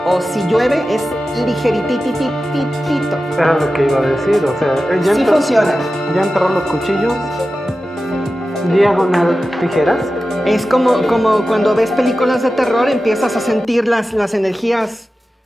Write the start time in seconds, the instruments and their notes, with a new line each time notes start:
Already playing: string section D3 C4 D4 A4 D5 F5, grand piano D4 F4 A4 F5
0.10 grand piano F4, synth arpeggio sound D5, closed hi-hat
0.24 grand piano A4, synth arpeggio sound A4
0.39 synth arpeggio sound D5, grand piano F5, closed hi-hat
0.53 grand piano F4, synth arpeggio sound D5
0.69 grand piano D4, closed hi-hat
0.82 grand piano F4, synth arpeggio sound F5
0.98 grand piano A4, synth arpeggio sound D5, closed hi-hat
1.11 grand piano D4, synth arpeggio sound A4
1.27 grand piano F4, synth arpeggio sound D5, closed hi-hat
1.40 grand piano A4, synth arpeggio sound D5
1.55 grand piano F5, closed hi-hat
1.70 grand piano F4, synth arpeggio sound F5
1.84 grand piano D4, synth arpeggio sound D5
1.98 grand piano F4, synth arpeggio sound A4, closed hi-hat
2.14 grand piano A4, synth arpeggio sound D5, closed hi-hat
2.28 grand piano D4, synth arpeggio sound D5
2.43 grand piano F4, closed hi-hat
2.58 grand piano A4, synth arpeggio sound F5
2.72 synth arpeggio sound D5, grand piano F5, closed hi-hat
2.86 grand piano F4, synth arpeggio sound A4
3.01 grand piano D4, synth arpeggio sound D5, closed hi-hat
3.16 grand piano F4
3.31 grand piano A4, closed hi-hat
3.44 grand piano D4, synth arpeggio sound F5
3.59 grand piano F4, synth arpeggio sound D5, closed hi-hat
3.73 grand piano A4, synth arpeggio sound A4
3.88 synth arpeggio sound D5, grand piano F5, closed hi-hat
4.03 grand piano F4, synth arpeggio sound D5
4.18 grand piano D4
4.32 grand piano F4, synth arpeggio sound F5, closed hi-hat
4.40 string section E6
4.46 grand piano A4, synth arpeggio sound D5, closed hi-hat
4.61 grand piano D4, synth arpeggio sound A4
4.76 grand piano F4, synth arpeggio sound D5, closed hi-hat
4.90 grand piano A4, synth arpeggio sound D5
5.06 grand piano F5, closed hi-hat
5.21 grand piano F4, synth arpeggio sound F5
5.35 grand piano D4, synth arpeggio sound D5, closed hi-hat
5.49 grand piano F4, synth arpeggio sound A4
5.64 grand piano A4, synth arpeggio sound D5, closed hi-hat
5.78 grand piano D4, synth arpeggio sound D5
5.93 grand piano F4, closed hi-hat
6.07 grand piano A4, synth arpeggio sound F5
6.21 synth arpeggio sound D5, grand piano F5, closed hi-hat
6.36 grand piano F4, synth arpeggio sound A4
6.50 grand piano D4, synth arpeggio sound D5
6.65 grand piano F4, synth arpeggio sound D5, closed hi-hat
6.80 grand piano F4, closed hi-hat
6.95 grand piano F5, synth arpeggio sound F5
7.09 synth arpeggio sound D5, grand piano A5, closed hi-hat
7.23 grand piano D4, synth arpeggio sound A4
7.38 grand piano A4, synth arpeggio sound C5, closed hi-hat
7.54 grand piano D5
7.68 string section F3, grand piano C4, synth arpeggio sound D5, kick, closed hi-hat
7.73 string section C4
7.83 grand piano F4, synth arpeggio sound A4, string section G5
7.97 grand piano G4, synth arpeggio sound D5, closed hi-hat
8.11 grand piano C4, synth arpeggio sound D5
8.25 grand piano F4, kick, closed hi-hat
8.40 grand piano G4, synth arpeggio sound F5
8.55 grand piano C5, synth arpeggio sound D5, closed hi-hat
8.70 grand piano F4, synth arpeggio sound A4
8.85 grand piano C4, synth arpeggio sound D5, kick
8.98 grand piano F4, synth arpeggio sound A4, closed hi-hat
9.13 grand piano G4, synth arpeggio sound D5, closed hi-hat
9.29 grand piano C4, synth arpeggio sound D5
9.42 grand piano F4, kick, closed hi-hat
9.57 grand piano G4, synth arpeggio sound F5
9.71 grand piano C5, synth arpeggio sound D5, closed hi-hat
9.86 grand piano F4, synth arpeggio sound A4
10.01 grand piano C4, synth arpeggio sound D5, kick, closed hi-hat
10.16 grand piano F4, synth arpeggio sound A4
10.30 grand piano G4, synth arpeggio sound D5, closed hi-hat
10.45 grand piano C4, synth arpeggio sound D5
10.59 grand piano F4, kick, closed hi-hat
10.74 grand piano G4, synth arpeggio sound F5
10.88 grand piano C5, synth arpeggio sound D5, closed hi-hat
11.03 grand piano F4, synth arpeggio sound A4
11.17 grand piano C4, synth arpeggio sound D5, kick
11.32 grand piano F4, synth arpeggio sound A4, closed hi-hat
11.47 grand piano G4, synth arpeggio sound D5, closed hi-hat
11.61 grand piano C4, synth arpeggio sound D5
11.76 grand piano F4, kick, closed hi-hat
11.90 grand piano G4, synth arpeggio sound F5
12.05 grand piano C5, synth arpeggio sound D5, closed hi-hat
12.20 grand piano F4, synth arpeggio sound A4
12.34 string section C3, grand piano C4, synth arpeggio sound D5, kick, closed hi-hat
12.49 grand piano F4, synth arpeggio sound A4
12.63 grand piano G4, synth arpeggio sound D5, closed hi-hat
12.78 grand piano C4, synth arpeggio sound D5
12.92 grand piano C4, synth arpeggio sound D5, kick, closed hi-hat
13.00 string section D5
13.06 grand piano F4, synth arpeggio sound A4
13.21 grand piano G4, synth arpeggio sound D5, closed hi-hat
13.36 grand piano C4, synth arpeggio sound D5
13.50 grand piano C4, synth arpeggio sound D5, kick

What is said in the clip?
O si llueve, es ligerititititito. Era lo que iba a decir, o sea, eh, ya, Sí funciona. ya enterró los cuchillos, diagonal tijeras. Es como, como cuando ves películas de terror, empiezas a sentir las, las energías